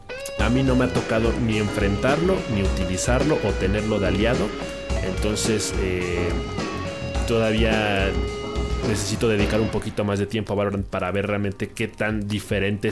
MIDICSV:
0, 0, Header, 1, 6, 480
1, 0, Start_track
1, 0, Tempo, 563380
1, 333, Time_signature, 4, 2, 24, 8
1, 8880, End_track
2, 0, Start_track
2, 0, Title_t, "Lead electric guitar"
2, 0, Program_c, 0, 29
2, 86, Note_on_c, 0, 73, 99
2, 688, Note_off_c, 0, 73, 0
2, 691, Note_on_c, 0, 71, 98
2, 1038, Note_off_c, 0, 71, 0
2, 1048, Note_on_c, 0, 71, 96
2, 1114, Note_off_c, 0, 71, 0
2, 1282, Note_on_c, 0, 68, 92
2, 1996, Note_on_c, 0, 73, 105
2, 2031, Note_off_c, 0, 68, 0
2, 2597, Note_off_c, 0, 73, 0
2, 2601, Note_on_c, 0, 71, 91
2, 2942, Note_off_c, 0, 71, 0
2, 2952, Note_on_c, 0, 71, 95
2, 3199, Note_on_c, 0, 68, 92
2, 3211, Note_off_c, 0, 71, 0
2, 3917, Note_on_c, 0, 73, 105
2, 3948, Note_off_c, 0, 68, 0
2, 4227, Note_on_c, 0, 76, 84
2, 4229, Note_off_c, 0, 73, 0
2, 4308, Note_off_c, 0, 76, 0
2, 4313, Note_on_c, 0, 73, 76
2, 4373, Note_off_c, 0, 73, 0
2, 4377, Note_on_c, 0, 70, 84
2, 4457, Note_off_c, 0, 70, 0
2, 4460, Note_on_c, 0, 73, 77
2, 4519, Note_off_c, 0, 73, 0
2, 4522, Note_on_c, 0, 70, 82
2, 4856, Note_off_c, 0, 70, 0
2, 4867, Note_on_c, 0, 70, 97
2, 4935, Note_off_c, 0, 70, 0
2, 5122, Note_on_c, 0, 68, 94
2, 5659, Note_off_c, 0, 68, 0
2, 5659, Note_on_c, 0, 66, 94
2, 5836, Note_on_c, 0, 73, 101
2, 5868, Note_off_c, 0, 66, 0
2, 6446, Note_off_c, 0, 73, 0
2, 6449, Note_on_c, 0, 70, 88
2, 6505, Note_off_c, 0, 70, 0
2, 6521, Note_on_c, 0, 73, 77
2, 6560, Note_off_c, 0, 73, 0
2, 6564, Note_on_c, 0, 70, 91
2, 6790, Note_off_c, 0, 70, 0
2, 6807, Note_on_c, 0, 68, 82
2, 7494, Note_off_c, 0, 68, 0
2, 8008, Note_on_c, 0, 73, 86
2, 8232, Note_off_c, 0, 73, 0
2, 8880, End_track
3, 0, Start_track
3, 0, Title_t, "Tonewheel organ"
3, 0, Program_c, 1, 16
3, 324, Note_on_c, 1, 56, 109
3, 330, Note_on_c, 1, 59, 97
3, 335, Note_on_c, 1, 63, 102
3, 342, Note_on_c, 1, 65, 127
3, 401, Note_off_c, 1, 56, 0
3, 405, Note_off_c, 1, 59, 0
3, 407, Note_off_c, 1, 63, 0
3, 410, Note_off_c, 1, 65, 0
3, 454, Note_on_c, 1, 56, 82
3, 460, Note_on_c, 1, 59, 83
3, 465, Note_on_c, 1, 63, 82
3, 473, Note_on_c, 1, 68, 85
3, 522, Note_off_c, 1, 56, 0
3, 525, Note_off_c, 1, 59, 0
3, 528, Note_off_c, 1, 63, 0
3, 531, Note_off_c, 1, 68, 0
3, 570, Note_on_c, 1, 63, 27
3, 585, Note_on_c, 1, 65, 32
3, 633, Note_off_c, 1, 63, 0
3, 641, Note_off_c, 1, 65, 0
3, 806, Note_on_c, 1, 63, 26
3, 822, Note_on_c, 1, 65, 31
3, 872, Note_off_c, 1, 63, 0
3, 879, Note_off_c, 1, 65, 0
3, 933, Note_on_c, 1, 63, 28
3, 951, Note_on_c, 1, 65, 32
3, 992, Note_off_c, 1, 63, 0
3, 1000, Note_off_c, 1, 65, 0
3, 1050, Note_on_c, 1, 56, 66
3, 1057, Note_on_c, 1, 59, 66
3, 1059, Note_on_c, 1, 63, 68
3, 1065, Note_on_c, 1, 65, 83
3, 1260, Note_off_c, 1, 56, 0
3, 1264, Note_off_c, 1, 59, 0
3, 1265, Note_off_c, 1, 63, 0
3, 1268, Note_off_c, 1, 65, 0
3, 1411, Note_on_c, 1, 56, 115
3, 1417, Note_on_c, 1, 59, 95
3, 1424, Note_on_c, 1, 63, 94
3, 1427, Note_on_c, 1, 65, 114
3, 1620, Note_off_c, 1, 56, 0
3, 1623, Note_off_c, 1, 59, 0
3, 1626, Note_off_c, 1, 63, 0
3, 1628, Note_off_c, 1, 65, 0
3, 1773, Note_on_c, 1, 56, 67
3, 1776, Note_on_c, 1, 59, 67
3, 1781, Note_on_c, 1, 63, 57
3, 1789, Note_on_c, 1, 68, 65
3, 1917, Note_off_c, 1, 56, 0
3, 1919, Note_off_c, 1, 59, 0
3, 1922, Note_off_c, 1, 63, 0
3, 1925, Note_off_c, 1, 68, 0
3, 2017, Note_on_c, 1, 63, 25
3, 2034, Note_on_c, 1, 65, 27
3, 2077, Note_off_c, 1, 63, 0
3, 2086, Note_off_c, 1, 65, 0
3, 2251, Note_on_c, 1, 56, 82
3, 2255, Note_on_c, 1, 59, 82
3, 2262, Note_on_c, 1, 63, 85
3, 2266, Note_on_c, 1, 65, 106
3, 2326, Note_off_c, 1, 56, 0
3, 2328, Note_off_c, 1, 59, 0
3, 2332, Note_off_c, 1, 63, 0
3, 2333, Note_off_c, 1, 65, 0
3, 2382, Note_on_c, 1, 56, 72
3, 2388, Note_on_c, 1, 59, 67
3, 2393, Note_on_c, 1, 63, 66
3, 2398, Note_on_c, 1, 65, 73
3, 2447, Note_off_c, 1, 56, 0
3, 2450, Note_off_c, 1, 59, 0
3, 2452, Note_off_c, 1, 63, 0
3, 2455, Note_off_c, 1, 65, 0
3, 2493, Note_on_c, 1, 63, 28
3, 2509, Note_on_c, 1, 68, 32
3, 2556, Note_off_c, 1, 63, 0
3, 2564, Note_off_c, 1, 68, 0
3, 2732, Note_on_c, 1, 63, 28
3, 2749, Note_on_c, 1, 68, 32
3, 2795, Note_off_c, 1, 63, 0
3, 2803, Note_off_c, 1, 68, 0
3, 2861, Note_on_c, 1, 63, 31
3, 2877, Note_on_c, 1, 68, 33
3, 2916, Note_off_c, 1, 63, 0
3, 2924, Note_off_c, 1, 68, 0
3, 2966, Note_on_c, 1, 56, 76
3, 2971, Note_on_c, 1, 59, 71
3, 2978, Note_on_c, 1, 63, 62
3, 2982, Note_on_c, 1, 65, 84
3, 3178, Note_off_c, 1, 56, 0
3, 3181, Note_off_c, 1, 59, 0
3, 3184, Note_off_c, 1, 63, 0
3, 3186, Note_off_c, 1, 65, 0
3, 3331, Note_on_c, 1, 56, 100
3, 3340, Note_on_c, 1, 59, 106
3, 3342, Note_on_c, 1, 63, 96
3, 3350, Note_on_c, 1, 65, 112
3, 3540, Note_off_c, 1, 56, 0
3, 3544, Note_off_c, 1, 59, 0
3, 3545, Note_off_c, 1, 63, 0
3, 3549, Note_off_c, 1, 65, 0
3, 3680, Note_on_c, 1, 56, 64
3, 3688, Note_on_c, 1, 59, 63
3, 3695, Note_on_c, 1, 63, 60
3, 3699, Note_on_c, 1, 68, 69
3, 3830, Note_off_c, 1, 56, 0
3, 3834, Note_off_c, 1, 59, 0
3, 3838, Note_off_c, 1, 63, 0
3, 3840, Note_off_c, 1, 68, 0
3, 3929, Note_on_c, 1, 63, 26
3, 3945, Note_on_c, 1, 65, 29
3, 3992, Note_off_c, 1, 63, 0
3, 4001, Note_off_c, 1, 65, 0
3, 4160, Note_on_c, 1, 56, 89
3, 4166, Note_on_c, 1, 58, 89
3, 4170, Note_on_c, 1, 61, 91
3, 4177, Note_on_c, 1, 64, 101
3, 4239, Note_off_c, 1, 56, 0
3, 4242, Note_off_c, 1, 58, 0
3, 4244, Note_off_c, 1, 61, 0
3, 4248, Note_off_c, 1, 64, 0
3, 4292, Note_on_c, 1, 56, 76
3, 4297, Note_on_c, 1, 58, 60
3, 4301, Note_on_c, 1, 61, 64
3, 4308, Note_on_c, 1, 64, 88
3, 4361, Note_off_c, 1, 56, 0
3, 4363, Note_off_c, 1, 58, 0
3, 4365, Note_off_c, 1, 61, 0
3, 4369, Note_off_c, 1, 64, 0
3, 4400, Note_on_c, 1, 61, 29
3, 4418, Note_on_c, 1, 63, 32
3, 4468, Note_off_c, 1, 61, 0
3, 4477, Note_off_c, 1, 63, 0
3, 4634, Note_on_c, 1, 61, 28
3, 4653, Note_on_c, 1, 64, 30
3, 4705, Note_off_c, 1, 61, 0
3, 4714, Note_off_c, 1, 64, 0
3, 4765, Note_on_c, 1, 61, 30
3, 4782, Note_on_c, 1, 64, 34
3, 4827, Note_off_c, 1, 61, 0
3, 4835, Note_off_c, 1, 64, 0
3, 4877, Note_on_c, 1, 56, 75
3, 4879, Note_on_c, 1, 58, 65
3, 4885, Note_on_c, 1, 61, 67
3, 4894, Note_on_c, 1, 63, 74
3, 5092, Note_off_c, 1, 56, 0
3, 5093, Note_off_c, 1, 58, 0
3, 5096, Note_off_c, 1, 61, 0
3, 5101, Note_off_c, 1, 63, 0
3, 5241, Note_on_c, 1, 56, 106
3, 5251, Note_on_c, 1, 58, 87
3, 5255, Note_on_c, 1, 61, 104
3, 5259, Note_on_c, 1, 64, 116
3, 5453, Note_off_c, 1, 56, 0
3, 5458, Note_off_c, 1, 58, 0
3, 5460, Note_off_c, 1, 61, 0
3, 5462, Note_off_c, 1, 64, 0
3, 5598, Note_on_c, 1, 56, 73
3, 5605, Note_on_c, 1, 58, 69
3, 5607, Note_on_c, 1, 61, 65
3, 5613, Note_on_c, 1, 64, 74
3, 5748, Note_off_c, 1, 56, 0
3, 5751, Note_off_c, 1, 58, 0
3, 5752, Note_off_c, 1, 61, 0
3, 5755, Note_off_c, 1, 64, 0
3, 5837, Note_on_c, 1, 61, 25
3, 5854, Note_on_c, 1, 64, 30
3, 5905, Note_off_c, 1, 61, 0
3, 5914, Note_off_c, 1, 64, 0
3, 6076, Note_on_c, 1, 56, 95
3, 6083, Note_on_c, 1, 58, 87
3, 6088, Note_on_c, 1, 61, 85
3, 6094, Note_on_c, 1, 66, 98
3, 6156, Note_off_c, 1, 56, 0
3, 6159, Note_off_c, 1, 58, 0
3, 6162, Note_off_c, 1, 61, 0
3, 6165, Note_off_c, 1, 66, 0
3, 6215, Note_on_c, 1, 56, 70
3, 6219, Note_on_c, 1, 58, 63
3, 6224, Note_on_c, 1, 61, 63
3, 6232, Note_on_c, 1, 64, 86
3, 6281, Note_off_c, 1, 56, 0
3, 6283, Note_off_c, 1, 58, 0
3, 6285, Note_off_c, 1, 61, 0
3, 6289, Note_off_c, 1, 64, 0
3, 6323, Note_on_c, 1, 61, 28
3, 6344, Note_on_c, 1, 66, 31
3, 6388, Note_off_c, 1, 61, 0
3, 6398, Note_off_c, 1, 66, 0
3, 6566, Note_on_c, 1, 61, 27
3, 6581, Note_on_c, 1, 64, 29
3, 6629, Note_off_c, 1, 61, 0
3, 6636, Note_off_c, 1, 64, 0
3, 6696, Note_on_c, 1, 61, 31
3, 6711, Note_on_c, 1, 63, 33
3, 6751, Note_off_c, 1, 61, 0
3, 6758, Note_off_c, 1, 63, 0
3, 6809, Note_on_c, 1, 56, 76
3, 6813, Note_on_c, 1, 58, 64
3, 6818, Note_on_c, 1, 61, 70
3, 6822, Note_on_c, 1, 66, 81
3, 7017, Note_off_c, 1, 56, 0
3, 7019, Note_off_c, 1, 58, 0
3, 7021, Note_off_c, 1, 61, 0
3, 7023, Note_off_c, 1, 66, 0
3, 7173, Note_on_c, 1, 56, 99
3, 7179, Note_on_c, 1, 58, 101
3, 7186, Note_on_c, 1, 61, 91
3, 7194, Note_on_c, 1, 64, 109
3, 7378, Note_off_c, 1, 56, 0
3, 7381, Note_off_c, 1, 58, 0
3, 7385, Note_off_c, 1, 61, 0
3, 7389, Note_off_c, 1, 64, 0
3, 7528, Note_on_c, 1, 56, 76
3, 7534, Note_on_c, 1, 58, 75
3, 7540, Note_on_c, 1, 61, 65
3, 7548, Note_on_c, 1, 64, 92
3, 7672, Note_off_c, 1, 56, 0
3, 7675, Note_off_c, 1, 58, 0
3, 7678, Note_off_c, 1, 61, 0
3, 7682, Note_off_c, 1, 64, 0
3, 7762, Note_on_c, 1, 61, 28
3, 7780, Note_on_c, 1, 63, 35
3, 7827, Note_off_c, 1, 61, 0
3, 7836, Note_off_c, 1, 63, 0
3, 8010, Note_on_c, 1, 59, 72
3, 8011, Note_on_c, 1, 63, 76
3, 8011, Note_on_c, 1, 65, 92
3, 8012, Note_on_c, 1, 56, 82
3, 8233, Note_off_c, 1, 59, 0
3, 8233, Note_off_c, 1, 63, 0
3, 8233, Note_off_c, 1, 65, 0
3, 8234, Note_off_c, 1, 56, 0
3, 8880, End_track
4, 0, Start_track
4, 0, Title_t, "Fingered electric bass"
4, 0, Program_c, 2, 33
4, 336, Note_on_c, 2, 37, 105
4, 525, Note_off_c, 2, 37, 0
4, 717, Note_on_c, 2, 41, 82
4, 800, Note_off_c, 2, 41, 0
4, 1059, Note_on_c, 2, 37, 80
4, 1247, Note_off_c, 2, 37, 0
4, 1427, Note_on_c, 2, 49, 89
4, 1514, Note_off_c, 2, 49, 0
4, 1666, Note_on_c, 2, 37, 78
4, 1754, Note_off_c, 2, 37, 0
4, 1905, Note_on_c, 2, 37, 81
4, 1993, Note_off_c, 2, 37, 0
4, 2150, Note_on_c, 2, 36, 98
4, 2236, Note_off_c, 2, 36, 0
4, 2257, Note_on_c, 2, 37, 94
4, 2357, Note_off_c, 2, 37, 0
4, 2623, Note_on_c, 2, 35, 95
4, 2712, Note_off_c, 2, 35, 0
4, 3109, Note_on_c, 2, 37, 79
4, 3195, Note_off_c, 2, 37, 0
4, 3460, Note_on_c, 2, 35, 96
4, 3647, Note_off_c, 2, 35, 0
4, 4175, Note_on_c, 2, 30, 114
4, 4364, Note_off_c, 2, 30, 0
4, 4542, Note_on_c, 2, 34, 102
4, 4630, Note_off_c, 2, 34, 0
4, 4892, Note_on_c, 2, 30, 87
4, 5082, Note_off_c, 2, 30, 0
4, 5264, Note_on_c, 2, 42, 88
4, 5351, Note_off_c, 2, 42, 0
4, 5510, Note_on_c, 2, 30, 77
4, 5594, Note_off_c, 2, 30, 0
4, 5740, Note_on_c, 2, 30, 90
4, 5829, Note_off_c, 2, 30, 0
4, 5979, Note_on_c, 2, 29, 88
4, 6068, Note_off_c, 2, 29, 0
4, 6090, Note_on_c, 2, 30, 112
4, 6191, Note_off_c, 2, 30, 0
4, 6456, Note_on_c, 2, 28, 80
4, 6546, Note_off_c, 2, 28, 0
4, 6944, Note_on_c, 2, 30, 76
4, 7031, Note_off_c, 2, 30, 0
4, 7293, Note_on_c, 2, 28, 86
4, 7481, Note_off_c, 2, 28, 0
4, 8015, Note_on_c, 2, 37, 93
4, 8236, Note_off_c, 2, 37, 0
4, 8880, End_track
5, 0, Start_track
5, 0, Title_t, "Muted fingered electric bass strokes"
5, 1305, Note_on_c, 9, 29, 46
5, 1390, Note_off_c, 9, 29, 0
5, 1783, Note_on_c, 9, 29, 45
5, 1868, Note_off_c, 9, 29, 0
5, 2980, Note_on_c, 9, 29, 45
5, 3065, Note_off_c, 9, 29, 0
5, 5141, Note_on_c, 9, 29, 49
5, 5226, Note_off_c, 9, 29, 0
5, 6815, Note_on_c, 9, 29, 45
5, 6901, Note_off_c, 9, 29, 0
5, 8880, End_track
6, 0, Start_track
6, 0, Title_t, "Drums"
6, 335, Note_on_c, 9, 36, 122
6, 336, Note_on_c, 9, 42, 97
6, 420, Note_off_c, 9, 36, 0
6, 421, Note_off_c, 9, 42, 0
6, 463, Note_on_c, 9, 38, 37
6, 548, Note_off_c, 9, 38, 0
6, 563, Note_on_c, 9, 62, 40
6, 571, Note_on_c, 9, 36, 89
6, 579, Note_on_c, 9, 42, 69
6, 648, Note_off_c, 9, 62, 0
6, 656, Note_off_c, 9, 36, 0
6, 664, Note_off_c, 9, 42, 0
6, 808, Note_on_c, 9, 63, 82
6, 813, Note_on_c, 9, 38, 127
6, 813, Note_on_c, 9, 42, 78
6, 893, Note_off_c, 9, 63, 0
6, 898, Note_off_c, 9, 38, 0
6, 898, Note_off_c, 9, 42, 0
6, 1057, Note_on_c, 9, 36, 84
6, 1059, Note_on_c, 9, 42, 64
6, 1061, Note_on_c, 9, 38, 31
6, 1066, Note_on_c, 9, 62, 48
6, 1142, Note_off_c, 9, 36, 0
6, 1144, Note_off_c, 9, 42, 0
6, 1146, Note_off_c, 9, 38, 0
6, 1151, Note_off_c, 9, 62, 0
6, 1294, Note_on_c, 9, 42, 88
6, 1304, Note_on_c, 9, 62, 54
6, 1304, Note_on_c, 9, 64, 79
6, 1379, Note_off_c, 9, 42, 0
6, 1390, Note_off_c, 9, 62, 0
6, 1390, Note_off_c, 9, 64, 0
6, 1422, Note_on_c, 9, 38, 29
6, 1507, Note_off_c, 9, 38, 0
6, 1529, Note_on_c, 9, 46, 74
6, 1536, Note_on_c, 9, 36, 85
6, 1540, Note_on_c, 9, 62, 52
6, 1540, Note_on_c, 9, 64, 66
6, 1614, Note_off_c, 9, 46, 0
6, 1622, Note_off_c, 9, 36, 0
6, 1625, Note_off_c, 9, 62, 0
6, 1625, Note_off_c, 9, 64, 0
6, 1768, Note_on_c, 9, 42, 81
6, 1771, Note_on_c, 9, 38, 113
6, 1774, Note_on_c, 9, 63, 83
6, 1854, Note_off_c, 9, 42, 0
6, 1856, Note_off_c, 9, 38, 0
6, 1859, Note_off_c, 9, 63, 0
6, 2016, Note_on_c, 9, 38, 31
6, 2018, Note_on_c, 9, 42, 70
6, 2018, Note_on_c, 9, 63, 80
6, 2101, Note_off_c, 9, 38, 0
6, 2103, Note_off_c, 9, 42, 0
6, 2104, Note_off_c, 9, 63, 0
6, 2254, Note_on_c, 9, 42, 100
6, 2258, Note_on_c, 9, 36, 125
6, 2339, Note_off_c, 9, 42, 0
6, 2343, Note_off_c, 9, 36, 0
6, 2382, Note_on_c, 9, 38, 34
6, 2467, Note_off_c, 9, 38, 0
6, 2499, Note_on_c, 9, 42, 66
6, 2584, Note_off_c, 9, 42, 0
6, 2625, Note_on_c, 9, 36, 95
6, 2710, Note_off_c, 9, 36, 0
6, 2729, Note_on_c, 9, 38, 114
6, 2729, Note_on_c, 9, 42, 75
6, 2730, Note_on_c, 9, 63, 79
6, 2814, Note_off_c, 9, 38, 0
6, 2814, Note_off_c, 9, 42, 0
6, 2815, Note_off_c, 9, 63, 0
6, 2970, Note_on_c, 9, 42, 63
6, 2976, Note_on_c, 9, 36, 78
6, 2982, Note_on_c, 9, 62, 47
6, 3055, Note_off_c, 9, 42, 0
6, 3061, Note_off_c, 9, 36, 0
6, 3068, Note_off_c, 9, 62, 0
6, 3107, Note_on_c, 9, 36, 82
6, 3192, Note_off_c, 9, 36, 0
6, 3218, Note_on_c, 9, 42, 85
6, 3223, Note_on_c, 9, 62, 53
6, 3223, Note_on_c, 9, 64, 68
6, 3303, Note_off_c, 9, 42, 0
6, 3308, Note_off_c, 9, 62, 0
6, 3308, Note_off_c, 9, 64, 0
6, 3455, Note_on_c, 9, 46, 72
6, 3457, Note_on_c, 9, 36, 75
6, 3464, Note_on_c, 9, 62, 59
6, 3464, Note_on_c, 9, 64, 76
6, 3541, Note_off_c, 9, 46, 0
6, 3543, Note_off_c, 9, 36, 0
6, 3549, Note_off_c, 9, 62, 0
6, 3549, Note_off_c, 9, 64, 0
6, 3581, Note_on_c, 9, 36, 96
6, 3583, Note_on_c, 9, 38, 33
6, 3667, Note_off_c, 9, 36, 0
6, 3668, Note_off_c, 9, 38, 0
6, 3692, Note_on_c, 9, 42, 80
6, 3694, Note_on_c, 9, 38, 121
6, 3694, Note_on_c, 9, 63, 84
6, 3777, Note_off_c, 9, 42, 0
6, 3780, Note_off_c, 9, 38, 0
6, 3780, Note_off_c, 9, 63, 0
6, 3934, Note_on_c, 9, 63, 83
6, 3938, Note_on_c, 9, 42, 62
6, 4019, Note_off_c, 9, 63, 0
6, 4023, Note_off_c, 9, 42, 0
6, 4171, Note_on_c, 9, 42, 104
6, 4174, Note_on_c, 9, 36, 109
6, 4256, Note_off_c, 9, 42, 0
6, 4259, Note_off_c, 9, 36, 0
6, 4300, Note_on_c, 9, 38, 36
6, 4385, Note_off_c, 9, 38, 0
6, 4407, Note_on_c, 9, 36, 95
6, 4407, Note_on_c, 9, 42, 62
6, 4410, Note_on_c, 9, 62, 35
6, 4492, Note_off_c, 9, 42, 0
6, 4493, Note_off_c, 9, 36, 0
6, 4495, Note_off_c, 9, 62, 0
6, 4641, Note_on_c, 9, 38, 126
6, 4641, Note_on_c, 9, 42, 77
6, 4650, Note_on_c, 9, 63, 75
6, 4726, Note_off_c, 9, 38, 0
6, 4726, Note_off_c, 9, 42, 0
6, 4736, Note_off_c, 9, 63, 0
6, 4882, Note_on_c, 9, 42, 63
6, 4883, Note_on_c, 9, 38, 30
6, 4888, Note_on_c, 9, 36, 89
6, 4896, Note_on_c, 9, 62, 50
6, 4967, Note_off_c, 9, 42, 0
6, 4969, Note_off_c, 9, 38, 0
6, 4973, Note_off_c, 9, 36, 0
6, 4981, Note_off_c, 9, 62, 0
6, 5122, Note_on_c, 9, 42, 81
6, 5129, Note_on_c, 9, 62, 54
6, 5129, Note_on_c, 9, 64, 79
6, 5208, Note_off_c, 9, 42, 0
6, 5214, Note_off_c, 9, 62, 0
6, 5214, Note_off_c, 9, 64, 0
6, 5253, Note_on_c, 9, 38, 33
6, 5338, Note_off_c, 9, 38, 0
6, 5357, Note_on_c, 9, 46, 76
6, 5367, Note_on_c, 9, 36, 80
6, 5370, Note_on_c, 9, 62, 56
6, 5370, Note_on_c, 9, 64, 78
6, 5443, Note_off_c, 9, 46, 0
6, 5452, Note_off_c, 9, 36, 0
6, 5455, Note_off_c, 9, 62, 0
6, 5455, Note_off_c, 9, 64, 0
6, 5602, Note_on_c, 9, 63, 82
6, 5603, Note_on_c, 9, 42, 82
6, 5606, Note_on_c, 9, 38, 103
6, 5687, Note_off_c, 9, 63, 0
6, 5689, Note_off_c, 9, 42, 0
6, 5691, Note_off_c, 9, 38, 0
6, 5836, Note_on_c, 9, 63, 87
6, 5847, Note_on_c, 9, 38, 33
6, 5849, Note_on_c, 9, 42, 63
6, 5922, Note_off_c, 9, 63, 0
6, 5932, Note_off_c, 9, 38, 0
6, 5934, Note_off_c, 9, 42, 0
6, 6088, Note_on_c, 9, 36, 109
6, 6090, Note_on_c, 9, 42, 92
6, 6174, Note_off_c, 9, 36, 0
6, 6176, Note_off_c, 9, 42, 0
6, 6218, Note_on_c, 9, 38, 34
6, 6303, Note_off_c, 9, 38, 0
6, 6332, Note_on_c, 9, 42, 69
6, 6418, Note_off_c, 9, 42, 0
6, 6458, Note_on_c, 9, 36, 111
6, 6543, Note_off_c, 9, 36, 0
6, 6557, Note_on_c, 9, 63, 77
6, 6572, Note_on_c, 9, 38, 120
6, 6573, Note_on_c, 9, 42, 77
6, 6642, Note_off_c, 9, 63, 0
6, 6658, Note_off_c, 9, 38, 0
6, 6658, Note_off_c, 9, 42, 0
6, 6810, Note_on_c, 9, 42, 63
6, 6811, Note_on_c, 9, 36, 83
6, 6819, Note_on_c, 9, 62, 51
6, 6895, Note_off_c, 9, 42, 0
6, 6896, Note_off_c, 9, 36, 0
6, 6904, Note_off_c, 9, 62, 0
6, 6942, Note_on_c, 9, 36, 88
6, 7027, Note_off_c, 9, 36, 0
6, 7048, Note_on_c, 9, 42, 82
6, 7050, Note_on_c, 9, 62, 57
6, 7050, Note_on_c, 9, 64, 70
6, 7133, Note_off_c, 9, 42, 0
6, 7135, Note_off_c, 9, 62, 0
6, 7135, Note_off_c, 9, 64, 0
6, 7288, Note_on_c, 9, 46, 69
6, 7288, Note_on_c, 9, 62, 52
6, 7288, Note_on_c, 9, 64, 76
6, 7289, Note_on_c, 9, 36, 90
6, 7373, Note_off_c, 9, 46, 0
6, 7373, Note_off_c, 9, 62, 0
6, 7373, Note_off_c, 9, 64, 0
6, 7374, Note_off_c, 9, 36, 0
6, 7414, Note_on_c, 9, 36, 93
6, 7415, Note_on_c, 9, 38, 37
6, 7499, Note_off_c, 9, 36, 0
6, 7500, Note_off_c, 9, 38, 0
6, 7520, Note_on_c, 9, 42, 72
6, 7522, Note_on_c, 9, 63, 80
6, 7523, Note_on_c, 9, 38, 112
6, 7605, Note_off_c, 9, 42, 0
6, 7607, Note_off_c, 9, 63, 0
6, 7608, Note_off_c, 9, 38, 0
6, 7770, Note_on_c, 9, 42, 60
6, 7771, Note_on_c, 9, 63, 89
6, 7855, Note_off_c, 9, 42, 0
6, 7856, Note_off_c, 9, 63, 0
6, 8001, Note_on_c, 9, 62, 81
6, 8007, Note_on_c, 9, 49, 82
6, 8009, Note_on_c, 9, 36, 96
6, 8009, Note_on_c, 9, 38, 99
6, 8086, Note_off_c, 9, 62, 0
6, 8092, Note_off_c, 9, 49, 0
6, 8094, Note_off_c, 9, 36, 0
6, 8094, Note_off_c, 9, 38, 0
6, 8880, End_track
0, 0, End_of_file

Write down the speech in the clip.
a mí no me ha tocado ni enfrentarlo, ni utilizarlo o tenerlo de aliado. Entonces eh, todavía necesito dedicar un poquito más de tiempo a Valorant para ver realmente qué tan diferente